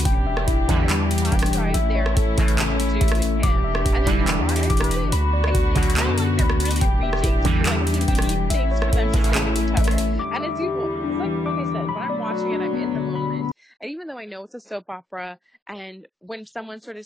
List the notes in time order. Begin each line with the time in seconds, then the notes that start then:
0.05 E1 E3 D4 G4 G5, kick, closed hi-hat
0.27 E5
0.37 cross-stick
0.47 E1 E4, kick, closed hi-hat
0.69 E2 D3 E3 G3 D4, kick, closed hi-hat
0.89 G3, clap, closed hi-hat
1.11 E3, closed hi-hat
1.18 closed hi-hat
1.25 closed hi-hat
1.32 E1 G5, kick, closed hi-hat
1.39 cross-stick, closed hi-hat
1.46 closed hi-hat
1.53 closed hi-hat
1.74 A1 A3 C#4 E4 E5, closed hi-hat
1.95 C#5
2.06 cross-stick
2.16 A1 A4, kick, closed hi-hat
2.38 A1 A2 C#3 E3 E4, kick, closed hi-hat
2.48 closed hi-hat
2.58 C#4, clap, closed hi-hat
2.80 A3, closed hi-hat
3.01 A1 E5, kick, closed hi-hat
3.08 cross-stick, closed hi-hat
3.15 closed hi-hat
3.22 closed hi-hat
3.43 E1 E3 D4 G4 D6, kick, closed hi-hat
3.64 E5
3.75 cross-stick
3.85 E1 G4, kick, closed hi-hat
4.07 E1 D3 E3 G3 E4, kick, closed hi-hat
4.27 D4, clap, closed hi-hat
4.38 E2
4.49 E3, closed hi-hat
4.56 closed hi-hat
4.63 closed hi-hat
4.70 E1 D6, kick, closed hi-hat
4.77 cross-stick, closed hi-hat
4.84 closed hi-hat
4.91 closed hi-hat
5.02 G1
5.12 D2 D3 B3 F#4 B5, closed hi-hat
5.33 D5
5.44 cross-stick
5.54 D2 F#4, kick, closed hi-hat
5.76 D2 B2 D3 F#3 D4, kick, closed hi-hat
5.83 closed hi-hat
5.90 closed hi-hat
5.96 B3, clap, closed hi-hat
6.07 F#2
6.18 D3, closed hi-hat
6.39 D2 B5, kick, closed hi-hat
6.50 cross-stick
6.60 closed hi-hat
6.65 closed hi-hat
6.71 closed hi-hat
6.76 closed hi-hat
6.81 E1 E3 D4 G4 G5, kick, closed hi-hat
7.03 E5
7.13 cross-stick
7.23 E1 E4, kick, closed hi-hat
7.45 E2 D3 E3 G3 D4, kick, closed hi-hat
7.65 G3, clap, closed hi-hat
7.87 E3, closed hi-hat
7.94 closed hi-hat
8.01 closed hi-hat
8.08 E1 G5, kick, closed hi-hat
8.15 cross-stick, closed hi-hat
8.22 closed hi-hat
8.29 closed hi-hat
8.50 A1 A3 C#4 E4 E5, closed hi-hat
8.71 C#5
8.82 cross-stick
8.92 A1 A4, kick, closed hi-hat
9.14 A1 A2 C#3 E3 E4, kick, closed hi-hat
9.24 closed hi-hat
9.34 C#4, clap, closed hi-hat
9.56 A3, closed hi-hat
9.77 A1 E5, kick, closed hi-hat
9.84 cross-stick, closed hi-hat
9.91 closed hi-hat
9.98 closed hi-hat
10.19 E2 D3 G3 D6
10.40 E5
10.61 G4
10.83 E4
11.04 D4
11.25 E3
11.46 D6
11.88 D2 B2 F#3 B5
12.09 D5
12.31 F#4
12.52 D4
12.72 B3
12.94 D3
13.15 B5